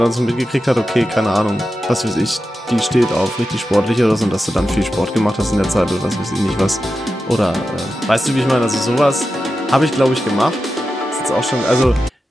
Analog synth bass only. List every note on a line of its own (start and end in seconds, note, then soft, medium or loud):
4.58 4.67 A1 medium
4.69 4.90 A1 medium
4.93 5.06 A1 medium
5.40 5.62 A1 medium
5.64 5.86 A1 medium
6.48 6.57 A1 medium
6.59 6.81 A1 loud
6.83 7.05 A1 loud
7.54 7.68 A1 medium
8.39 8.48 F#1 loud
8.50 8.71 F#1 loud
8.73 8.87 F#1 loud
9.34 9.43 F#1 loud
9.45 9.67 F#1 loud
9.69 9.82 F#1 loud
10.29 10.36 B1 loud
10.77 10.86 B1 medium
11.83 12.10 A1 medium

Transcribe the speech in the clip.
dann so mitgekriegt hat, okay, keine Ahnung, was weiß ich, die steht auf richtig sportlich oder so und dass du dann viel Sport gemacht hast in der Zeit oder was weiß ich nicht was. Oder ähm, weißt du, wie ich meine? Also sowas habe ich, glaube ich, gemacht. Ist jetzt auch schon, also